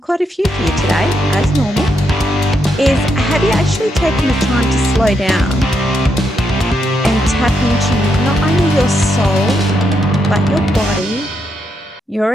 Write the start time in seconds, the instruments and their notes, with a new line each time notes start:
0.45 picked electric bass G1, distorted electric guitar G2 D3 G3, kick, ride
0.67 picked electric bass D#2, distorted electric guitar D#3 A#3, kick, ride
0.78 picked electric bass G1, distorted electric guitar G2 D3 G3, kick, snare
0.89 snare, ride
1.11 ride
1.33 ride
1.44 picked electric bass G1, distorted electric guitar G2 D3, kick
1.55 ride
1.76 picked electric bass D2, distorted electric guitar D3 A3, snare, ride
1.88 picked electric bass G1, distorted electric guitar G2 D3, kick
1.98 ride
2.09 picked electric bass G1, distorted electric guitar G2 D3 G3, kick
2.20 kick, ride
2.42 ride
2.53 picked electric bass G1, distorted electric guitar G2 D3, kick
2.64 snare, ride
2.86 picked electric bass F1, distorted electric guitar F2 C3, kick, ride
2.97 picked electric bass G1, distorted electric guitar G2 D3, kick
3.08 picked electric bass G1, distorted electric guitar G2 D3, kick, ride
3.19 picked electric bass A1, distorted electric guitar A2 E3 A3, kick
3.31 ride
3.52 picked electric bass G1, distorted electric guitar G2 D3, snare, ride
3.75 ride
3.96 picked electric bass C2, distorted electric guitar C3 G3 C4, kick, ride
4.19 picked electric bass G#2, distorted electric guitar G#3 D#4, kick, ride
4.29 picked electric bass C2, distorted electric guitar C3 G3 C4, kick, snare
4.41 snare, ride
4.63 ride
4.85 ride
4.96 picked electric bass C2, distorted electric guitar C3 G3, kick
5.07 ride
5.28 picked electric bass G2, distorted electric guitar G3 D4, snare, ride
5.40 picked electric bass C2, distorted electric guitar C3 G3, kick
5.51 ride
5.62 picked electric bass C2, distorted electric guitar C3 G3 C4, kick
5.73 kick, ride
5.95 ride
6.05 picked electric bass C2, distorted electric guitar C3 G3, kick
6.17 snare, ride
6.38 picked electric bass A#1, distorted electric guitar A#2 F3, kick, ride
6.49 picked electric bass C2, distorted electric guitar C3 G3, kick
6.60 picked electric bass A#1, distorted electric guitar A#2 F3, kick, ride
6.71 picked electric bass C3, distorted electric guitar C4 G4 C5, kick
6.83 ride
7.04 picked electric bass C2, distorted electric guitar C3 G3 C4, snare, ride
7.25 picked electric bass D2, distorted electric guitar D3 A3 D4, kick, ride
7.47 picked electric bass G1, distorted electric guitar G2 D3 G3 A#3 D4, kick, crash
7.70 kick, crash
7.82 crash
7.92 kick, crash
8.04 crash
8.14 kick, crash
8.26 crash
8.36 kick, crash
8.48 crash
8.59 kick, crash
8.70 crash
8.80 kick, crash
8.91 crash
9.02 kick, crash
9.14 crash
9.25 kick, crash
9.36 crash
9.48 snare
9.59 snare
9.69 high tom
9.81 high tom
9.92 high tom
10.03 mid tom
10.14 mid tom
10.25 mid tom
10.36 mid tom
10.47 mid tom
10.57 floor tom
10.68 floor tom
10.73 picked electric bass G1, distorted electric guitar G2 D3 G3 A#3, kick, snare, crash
10.77 distorted electric guitar D4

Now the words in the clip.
quite a few for you today, as normal, is have you actually taken the time to slow down and tap into you, not only your soul, but your body, your